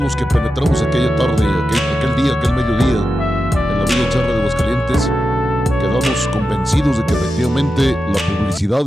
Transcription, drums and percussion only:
0.30 kick medium
0.30 closed hi-hat medium
0.66 kick loud
0.66 closed hi-hat medium
1.38 kick loud
1.38 closed hi-hat medium
1.72 clap loud
1.72 closed hi-hat medium
2.45 kick medium
2.45 closed hi-hat medium
2.80 kick loud
2.80 closed hi-hat medium
3.52 kick medium
3.52 closed hi-hat medium
3.87 clap loud
3.87 closed hi-hat medium
4.59 kick medium
4.59 closed hi-hat medium
4.94 kick loud
4.94 closed hi-hat medium
5.66 kick medium
5.66 closed hi-hat medium
6.01 clap loud
6.01 closed hi-hat medium
6.72 kick medium
6.72 closed hi-hat medium
7.08 kick loud
7.08 closed hi-hat medium
7.08 crash medium
7.44 closed hi-hat soft
7.80 kick medium
7.80 closed hi-hat soft
8.14 clap medium
8.14 closed hi-hat medium
8.52 closed hi-hat soft

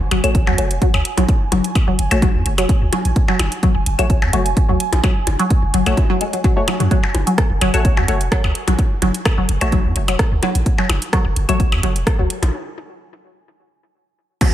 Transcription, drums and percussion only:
0.11 closed hi-hat medium
0.11 percussion blips medium
0.24 closed hi-hat medium
0.24 claves medium
0.35 kick loud
0.35 closed hi-hat soft
0.47 percussion blips medium
0.58 closed hi-hat medium
0.71 closed hi-hat medium
0.82 kick loud
0.82 closed hi-hat soft
0.94 percussion blips medium
1.05 closed hi-hat medium
1.17 closed hi-hat medium
1.17 percussion blips medium
1.29 kick loud
1.29 closed hi-hat soft
1.52 closed hi-hat medium
1.52 percussion blips medium
1.64 closed hi-hat medium
1.75 kick loud
1.75 closed hi-hat soft
1.75 percussion blips medium
1.99 closed hi-hat medium
2.11 closed hi-hat soft
2.11 claves medium
2.11 percussion blips medium
2.22 kick loud
2.22 closed hi-hat soft
2.22 percussion blips medium
2.46 closed hi-hat medium
2.58 closed hi-hat medium
2.58 percussion blips medium
2.69 kick loud
2.69 closed hi-hat soft
2.93 closed hi-hat medium
2.93 percussion blips medium
3.05 closed hi-hat medium
3.16 kick loud
3.16 closed hi-hat soft
3.28 percussion blips medium
3.39 closed hi-hat medium
3.39 percussion blips medium
3.52 closed hi-hat soft
3.63 kick loud
3.63 closed hi-hat soft
3.86 closed hi-hat medium
3.99 closed hi-hat soft
3.99 claves medium
4.10 kick loud
4.10 closed hi-hat soft
4.22 percussion blips medium
4.33 closed hi-hat medium
4.46 closed hi-hat medium
4.57 kick loud
4.57 closed hi-hat soft
4.80 closed hi-hat medium
4.93 closed hi-hat medium
4.93 percussion blips medium
5.04 kick loud
5.04 closed hi-hat soft
5.04 percussion blips medium
5.27 closed hi-hat medium
5.27 percussion blips medium
5.39 closed hi-hat soft
5.50 kick loud
5.50 closed hi-hat soft
5.74 closed hi-hat medium
5.86 closed hi-hat soft
5.86 claves medium
5.86 percussion blips medium
5.97 kick loud
5.97 closed hi-hat soft
5.97 percussion blips medium
6.21 closed hi-hat medium
6.33 closed hi-hat soft
6.44 kick loud
6.44 closed hi-hat soft
6.68 closed hi-hat medium
6.68 percussion blips medium
6.80 closed hi-hat medium
6.91 kick loud
6.91 closed hi-hat soft
7.04 percussion blips medium
7.15 closed hi-hat medium
7.15 percussion blips medium
7.27 closed hi-hat soft
7.38 kick loud
7.38 cross-stick medium
7.38 closed hi-hat soft
7.61 closed hi-hat medium
7.61 percussion blips medium
7.74 closed hi-hat soft
7.74 claves medium
7.85 kick loud
7.85 closed hi-hat soft
7.97 percussion blips medium
8.08 closed hi-hat medium
8.21 closed hi-hat soft
8.32 kick loud
8.32 cross-stick medium
8.32 closed hi-hat soft
8.44 percussion blips medium
8.55 closed hi-hat medium
8.68 closed hi-hat medium
8.68 percussion blips medium
8.79 kick loud
8.79 closed hi-hat soft
9.02 closed hi-hat medium
9.02 percussion blips medium
9.14 closed hi-hat medium
9.25 kick loud
9.25 cross-stick medium
9.25 closed hi-hat soft
9.25 percussion blips medium
9.49 closed hi-hat medium
9.61 closed hi-hat soft
9.61 claves medium
9.61 percussion blips medium
9.72 kick loud
9.72 closed hi-hat soft
9.72 percussion blips medium
9.96 closed hi-hat medium
10.08 closed hi-hat soft
10.08 percussion blips medium
10.19 kick loud
10.19 cross-stick medium
10.19 closed hi-hat soft
10.43 closed hi-hat medium
10.43 percussion blips medium
10.55 closed hi-hat medium
10.66 kick loud
10.66 closed hi-hat soft
10.78 percussion blips medium
10.89 closed hi-hat medium
10.89 percussion blips medium
11.02 closed hi-hat medium
11.13 kick loud
11.13 cross-stick medium
11.13 closed hi-hat soft
11.36 closed hi-hat medium
11.49 closed hi-hat medium
11.49 claves medium
11.60 kick loud
11.60 closed hi-hat soft
11.72 percussion blips medium
11.83 closed hi-hat medium
11.96 closed hi-hat medium
12.07 kick loud
12.07 cross-stick medium
12.07 closed hi-hat soft
12.30 closed hi-hat medium
12.43 closed hi-hat medium
12.43 percussion blips medium
14.41 kick loud
14.41 closed hi-hat soft
14.41 crash loud
14.41 percussion blips soft

